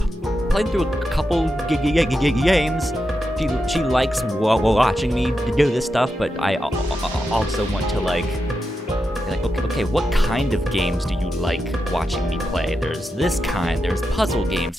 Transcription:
Already playing: F3 G#3 C4 D#4 F4 G4
0.12 shaker
0.22 F1 F3 A#3 C4 D4 G#4 A#4, kick, low conga, shaker
0.39 shaker
0.50 C5, cross-stick, low bongo, shaker
0.66 F1 G#4 A#4 D5, kick, low bongo, shaker
0.77 F3 A#3 C4 D4 G4, kick, high bongo, shaker
0.92 A#1, cross-stick, low bongo, shaker
1.05 G#4 A#4 D5, cross-stick, high bongo, shaker
1.20 G#1, shaker
1.32 F1 G#4 A#4 D5 F5, kick, low conga, shaker
1.48 shaker
1.59 cross-stick, high bongo, low conga, shaker
1.74 G#1 G#4 A#4 D5, low bongo, shaker
1.86 F1, kick, high bongo, shaker
2.01 cross-stick, mid tom, shaker
2.12 F1 F3 A#3 D4 D#4 G4, shaker
2.28 G1, shaker
2.40 F1 F5, kick, low conga, shaker
2.55 shaker
2.67 low bongo, shaker
2.82 A#1 D#4 F4 A#4 D5, kick, low bongo, shaker
2.93 F3 A#3 C4 D#4 F4 D#5, kick, high bongo, shaker
3.09 G1, cross-stick, low bongo, shaker
3.21 D#4 F4 A#4 D5, cross-stick, high bongo, shaker
3.36 F1, shaker
3.48 F1 D#4 F4 A#4 D5 F5, kick, low conga, shaker
3.64 shaker
3.75 D#5, cross-stick, high bongo, low conga, shaker
3.90 G1 D#4 F4 A#4 D5, low bongo, shaker
4.02 kick, high bongo, shaker
4.17 cross-stick, mid tom, shaker
4.29 C5, shaker
4.44 shaker
4.55 F1 F3 A#3 C4 D4 G#4, kick, swell, low conga, shaker
4.71 shaker
4.83 A#4, cross-stick, low bongo, shaker
4.98 F1 G#4 A#4 D5, kick, low bongo, shaker
5.09 F3 A#3 C4 D4 F4 A#4, kick, high bongo, shaker
5.25 A#1, cross-stick, low bongo, shaker
5.37 G#4 A#4 D5, cross-stick, high bongo, shaker
5.52 G#1, shaker
5.64 G#4 A#4 D5
6.06 G#4 A#4 D5
6.71 F1 F3 G#3 C4 D#4 G4, kick, downlifter, low conga, shaker
6.88 shaker
6.99 open hi-hat, shaker
7.14 A#1 G4 G#4 D#5, kick, low bongo, shaker
7.27 kick, high bongo, shaker
7.41 G#1, cross-stick, low bongo, shaker
7.54 G4 G#4 D#5, cross-stick, open hi-hat, shaker
7.69 F1, shaker
7.79 F1 F3 G#3 C4 D#4 G4 G#4 D#5, kick, low conga, shaker
7.96 shaker
8.08 cross-stick, open hi-hat, high bongo, low conga, shaker
8.22 G#1 G4 G#4 D#5, low bongo, shaker
8.34 kick, high bongo, shaker
8.49 cross-stick, mid tom, shaker
8.62 open hi-hat, shaker
8.77 shaker
8.88 F1 F3 A#3 C4 D4 G#4, kick, low conga, shaker
9.04 shaker
9.16 cross-stick, open hi-hat, shaker
9.31 F1 G#4 A#4 D5, kick, low bongo, shaker
9.43 kick, high bongo, shaker
9.58 A#1, cross-stick, low bongo, shaker
9.70 G#4 A#4 D5, cross-stick, open hi-hat, shaker
9.85 G#1, shaker
9.96 F1 F3 A#3 C4 D4 G#4 A#4 D5, kick, low conga, shaker
10.12 shaker
10.24 cross-stick, open hi-hat, high bongo, low conga, shaker
10.39 G#1 G#4 A#4 D5, low bongo, shaker
10.51 F1, kick, high bongo, shaker
10.66 cross-stick, mid tom, shaker
10.77 F1 F3 A#3 D4 D#4 G4, open hi-hat, shaker
10.93 G1, shaker
11.05 F1, kick, low conga, shaker
11.20 shaker
11.32 open hi-hat, shaker
11.47 A#1 A#4 D5 D#5 F5, kick, low bongo, shaker
11.59 kick, high bongo, shaker
11.74 G1, cross-stick, low bongo, shaker
11.86 A#4 D5 D#5 F5, cross-stick, open hi-hat, shaker
12.01 F1, shaker
12.12 F1 F3 A#3 D#4 G4 A#4 D5 D#5 F5, kick, low conga, shaker
12.29 shaker
12.40 cross-stick, open hi-hat, high bongo, low conga, shaker
12.55 G1 A#4 D5 D#5 F5, low bongo, shaker
12.67 kick, high bongo, shaker
12.82 cross-stick, mid tom, shaker
12.94 open hi-hat, shaker
13.09 shaker
13.20 F1 F3 A#3 C4 D4 G#4, kick, low conga, shaker
13.36 shaker
13.48 cross-stick, open hi-hat, shaker
13.63 F1 G#4 A#4 D5, kick, low bongo, shaker
13.75 kick, high bongo, shaker
13.90 A#1, cross-stick, low bongo, shaker
14.03 G#4 A#4 D5, cross-stick, open hi-hat, shaker
14.18 G#1, shaker
14.28 F1 F3 A#3 C4 D4 G#4 A#4 D5, kick, low conga, shaker
14.45 shaker
14.56 cross-stick, open hi-hat, high bongo, low conga, shaker

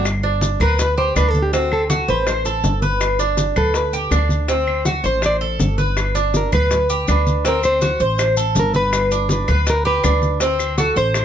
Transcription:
Already playing: G1
0.05 high bongo, high conga, claves, maracas
0.23 D4, high bongo, high conga
0.41 high bongo, high conga, maracas
0.60 D2 A#4 B4, high bongo, high conga, low conga, claves, maracas
0.79 B4, high bongo, high conga, maracas
0.97 G4 C5, high conga
1.15 D2 D4 B4, high bongo, low bongo, high conga, claves, maracas
1.31 A4, high bongo, high conga, maracas
1.42 G4
1.53 C4 F#4, high bongo, high conga, maracas
1.71 A4, high bongo, high conga, claves
1.90 F#4, high bongo, high conga, maracas
2.08 A1 B4 C5, high bongo, high conga, maracas
2.27 C5, high bongo, high conga, claves, maracas
2.45 A4, high conga, maracas
2.64 G1, high bongo, low bongo, high conga, maracas
2.82 B4, high bongo, high conga, maracas
3.00 high bongo, high conga, claves, maracas
3.19 D4, high bongo, high conga, maracas
3.37 high bongo, high conga, maracas
3.56 D2 A4 B4, high bongo, high conga, low conga, claves, maracas
3.74 B4, high bongo, high conga, maracas
3.93 G4, high conga, maracas
4.11 D2 D4, high bongo, low bongo, high conga, claves, maracas
4.29 high bongo, high conga, maracas
4.48 C4, high bongo, high conga, maracas
4.67 high bongo, high conga, claves
4.85 F#4, high bongo, high conga, maracas
5.03 A1 C5, high bongo, maracas
5.22 D5, high bongo, high conga, claves, maracas
5.41 A4, high conga
5.59 G1, high bongo, low bongo, high conga, maracas
5.78 B4, high bongo, high conga, maracas
5.97 high bongo, high conga, claves, maracas
6.15 D4, high bongo, high conga, maracas
6.34 A#4, high bongo, high conga, maracas
6.52 D2 B4, high bongo, high conga, low conga, claves, maracas
6.71 high bongo, high conga, low conga, maracas
6.90 G4, high conga, maracas
7.08 D2 D4 B4, high bongo, low bongo, high conga, claves, maracas
7.27 high bongo, high conga, maracas
7.45 C4 A#4, high bongo, high conga, maracas
7.63 C5, high bongo, high conga, claves, maracas
7.81 F#4, high bongo, high conga, maracas
8.00 A1 C5, high bongo, high conga, maracas
8.19 high bongo, high conga, claves, maracas
8.37 A4, high conga, maracas
8.55 G1, high bongo, low bongo, high conga, maracas
8.60 A#4
8.74 B4, high bongo, high conga, maracas
8.92 high bongo, high conga, claves, maracas
9.11 D4, high bongo, high conga, maracas
9.29 B4, high bongo, high conga, maracas
9.48 D2 B4, high bongo, high conga, low conga, claves, maracas
9.66 A#4, high bongo, high conga, maracas
9.85 G4 B4, high conga
10.04 D2 D4, high bongo, low bongo, high conga, claves, maracas
10.22 high bongo, high conga, maracas
10.40 C4, high bongo, high conga, maracas
10.59 high bongo, high conga, claves, maracas
10.78 F#4 A4, high bongo, high conga, maracas
10.96 A1 C5, high bongo, high conga, maracas
11.14 high bongo, high conga, claves, maracas

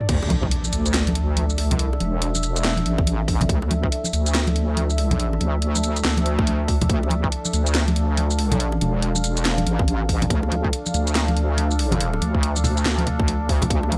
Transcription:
0.01 mid tom
0.09 D2 D4 A4 E5, kick, closed hi-hat, crash, impact
0.23 high bongo
0.30 closed hi-hat, high conga
0.43 kick
0.51 closed hi-hat
0.64 high conga, shaker
0.73 D2, closed hi-hat, shaker
0.86 closed hi-hat, shaker
0.94 snare, clap, closed hi-hat
1.07 closed hi-hat, high conga
1.15 closed hi-hat
1.37 closed hi-hat, high conga
1.50 shaker
1.58 C#2, open hi-hat, high bongo
1.71 closed hi-hat, high conga, low conga
1.79 closed hi-hat
1.87 C2
1.93 high bongo
2.00 E1, closed hi-hat, high conga
2.22 closed hi-hat
2.35 high conga, shaker
2.43 closed hi-hat, shaker
2.56 closed hi-hat, shaker
2.65 snare, clap, closed hi-hat
2.77 closed hi-hat, high conga
2.86 A1, closed hi-hat
2.98 kick
3.07 closed hi-hat, high conga
3.28 kick, open hi-hat
3.41 closed hi-hat, high conga, low conga
3.49 D2, kick, closed hi-hat
3.62 high bongo
3.71 closed hi-hat, high conga
3.83 kick
3.92 closed hi-hat
4.04 high conga, shaker
4.13 D2, closed hi-hat, shaker
4.26 closed hi-hat, shaker
4.35 snare, clap, closed hi-hat
4.47 closed hi-hat, high conga
4.56 closed hi-hat
4.77 closed hi-hat, high conga
4.90 shaker
4.98 open hi-hat, high bongo
5.11 closed hi-hat, high conga, low conga
5.20 closed hi-hat
5.33 high bongo
5.41 D2, closed hi-hat, high conga
5.62 closed hi-hat
5.75 high conga, shaker
5.84 closed hi-hat, shaker
5.96 closed hi-hat, shaker
6.05 D2, snare, clap, closed hi-hat
6.17 closed hi-hat, high conga
6.26 closed hi-hat
6.39 kick
6.47 closed hi-hat, high conga
6.68 kick, open hi-hat
6.81 closed hi-hat, high conga, low conga
6.89 D2 F5, kick, closed hi-hat
7.03 high bongo
7.10 closed hi-hat, high conga
7.24 kick
7.32 closed hi-hat
7.45 high conga, shaker
7.53 D2, closed hi-hat, shaker
7.67 closed hi-hat, shaker
7.75 snare, clap, closed hi-hat
7.88 closed hi-hat, high conga
7.96 closed hi-hat
8.17 closed hi-hat, high conga
8.30 shaker
8.39 open hi-hat, high bongo
8.52 closed hi-hat, high conga, low conga
8.60 closed hi-hat
8.72 high bongo
8.81 E1, closed hi-hat, high conga
9.02 closed hi-hat
9.15 high conga, shaker
9.24 closed hi-hat, shaker
9.37 closed hi-hat, shaker
9.45 snare, clap, closed hi-hat
9.58 closed hi-hat, high conga
9.66 A1, closed hi-hat
9.79 kick
9.88 closed hi-hat, high conga
10.09 kick, open hi-hat
10.22 closed hi-hat, high conga, low conga
10.30 D2, kick, closed hi-hat
10.43 high bongo
10.52 closed hi-hat, high conga
10.65 kick
10.73 closed hi-hat
10.86 high conga, shaker
10.94 D2, closed hi-hat, shaker
11.07 closed hi-hat, shaker
11.15 snare, clap, closed hi-hat
11.28 closed hi-hat, high conga
11.37 closed hi-hat
11.57 closed hi-hat, high conga
11.71 shaker
11.79 open hi-hat, high bongo
11.92 closed hi-hat, high conga, low conga
12.01 closed hi-hat
12.13 high bongo
12.22 D2, closed hi-hat, high conga
12.35 kick
12.43 closed hi-hat
12.56 high conga, shaker
12.64 open hi-hat, low conga, shaker
12.77 closed hi-hat, shaker
12.86 D2, snare, clap, closed hi-hat
12.98 closed hi-hat, high conga
13.07 closed hi-hat, low conga
13.20 kick
13.27 closed hi-hat, high conga
13.49 kick, open hi-hat
13.62 closed hi-hat, high bongo, high conga, low conga
13.70 D2 D5, kick, closed hi-hat
13.83 high bongo
13.92 closed hi-hat, high conga

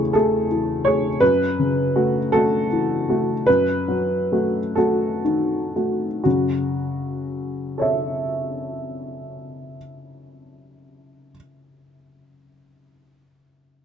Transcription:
Already playing: E2 C#3 A3 G#4 C#5
0.13 A3 G#4 A4
0.51 E3
0.85 A3 G#4 C#5
1.20 F#2 B4
1.59 C#3
1.96 A3 F#4
2.32 A3 F#4 A4
2.72 E3
3.09 A3 F#4
3.46 F#2 B4
3.88 F#3
4.32 A3 F#4
4.75 A3 F#4 A4
5.25 D#3
5.76 A3 F#4
6.24 F#2 C#3 F#4
7.78 A4 C#5 E5

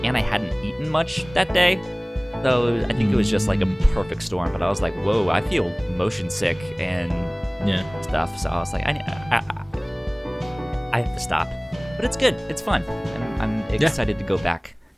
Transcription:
Already playing: B1 B2 B3 D4 F#4 A4 B4
0.02 B3 D4 F#4 B4
0.18 B2 D5, kick, closed hi-hat
0.37 snare
0.51 B1 B4, kick, closed hi-hat
0.84 B1, closed hi-hat
1.16 B1, snare, closed hi-hat
1.48 A1 A2 A3 C#4 E4 A4, kick, closed hi-hat
1.83 B4, closed hi-hat
2.15 kick, closed hi-hat
2.33 A1 A3 C#4 E4 A4
2.49 A1, snare, closed hi-hat
2.66 A3 C#4 E4 F#4
2.81 A2 A4, kick, closed hi-hat
3.14 A1, kick, closed hi-hat
3.47 A1, kick, closed hi-hat
3.80 A1, snare, closed hi-hat
4.13 A1, closed hi-hat
4.45 G1 G2 B3 D4 G4 A4, kick, closed hi-hat
4.74 B4
4.79 A4, kick, closed hi-hat
4.97 G1 B3 D4 G4 B4, closed hi-hat
5.12 G1, snare, closed hi-hat
5.29 B3 D4 G4 A4
5.45 G2 D5, kick, closed hi-hat
5.78 G1 B4, kick, closed hi-hat
6.12 G1, closed hi-hat
6.44 G1, snare, closed hi-hat
6.77 G1, closed hi-hat
7.10 G1 G2 B3 E4 G4 B4 E5, kick, closed hi-hat
7.43 kick, closed hi-hat
7.61 G1 B3 E4 G4 B4
7.75 G1, snare, closed hi-hat
7.94 B3 E4 G4 B4
8.09 G2 G5, kick, closed hi-hat
8.41 G1, kick, closed hi-hat
8.74 G1, kick, closed hi-hat
9.07 G1, snare, closed hi-hat
9.40 G1, closed hi-hat
9.73 B1 B2 B3 D4 F#4 A4, kick, closed hi-hat
9.77 D5
10.07 kick, closed hi-hat
10.24 B1 B3 D4 F#4 B4
10.40 B1 F#5, snare, closed hi-hat
10.58 B3 D4 F#4 B4
10.73 B2 F#5, kick, closed hi-hat
11.06 B1, kick, closed hi-hat
11.39 B1 E5, closed hi-hat
11.71 B1 D5, snare, closed hi-hat
12.04 A1 A2 A3 C#4 E4 A4 C#5, kick, closed hi-hat
12.38 closed hi-hat
12.71 kick, closed hi-hat
12.87 A1 A3 C#4 E4 A4, closed hi-hat
13.04 A1, snare, closed hi-hat
13.21 A3 C#4 E4 G4
13.37 A2, kick, closed hi-hat
13.56 snare
13.69 A1, kick, closed hi-hat
14.03 A1, kick, closed hi-hat
14.35 A1, snare, closed hi-hat

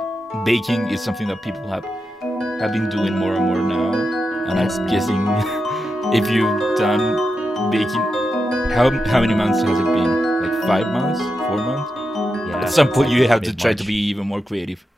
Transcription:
Already playing: E4 E5
0.30 A4 A5
0.68 B3 B4 D5 G#6
1.06 F#5
1.26 B5
1.45 E4 D5
1.83 G#4 F#5
2.21 B3 E4 D#5
2.40 B4 G#6
2.59 F#5 F#6
2.79 D#4
2.97 F#3 D#5 B5
3.17 E4 E6
3.36 B3 F#5
3.55 G#4 C#6
3.74 B3 D#5
3.93 B4 G#6
4.12 F#5 F#6
4.31 D#4
4.50 F#3 D#5 B5
4.69 E4 E6
4.88 B3 F#5
5.08 G#4 C#6
5.26 D#4 F#4 F#5
5.46 D#5 D#6
5.65 C6
5.84 D#4
6.03 G#3 F#5 C6
6.22 F#4 G#6
6.41 D#4 C6
6.60 C5 D#6
6.80 D#4 F#5
6.99 D#5 D#6
7.18 C6
7.37 D#4
7.56 G#3 F#5 C6
7.75 F#4 G#6
7.94 D#4 C6
8.13 C5 D#6
8.32 B3 E4 D#5
8.51 B4 G#6
8.71 F#5 F#6
8.90 D#4
9.09 F#3 D#5 B5
9.28 E4 E6
9.47 B3 F#5
9.66 G#4 C#6
9.86 B3 D#5
10.05 B4 G#6
10.24 F#5 F#6
10.43 D#4
10.62 F#3 D#5 B5
10.81 E4 E6
11.00 B3 F#5
11.20 G#4 C#6
11.39 D#4 F#4 F#5
11.58 D#5 D#6
11.77 C6
11.96 D#4 D#6
12.15 G#3 F#5 C6
12.34 F#4 G#6
12.53 D#4 C6
12.72 C5 D#6
12.91 D#4 F#5
13.10 D#5 D#6
13.29 C6

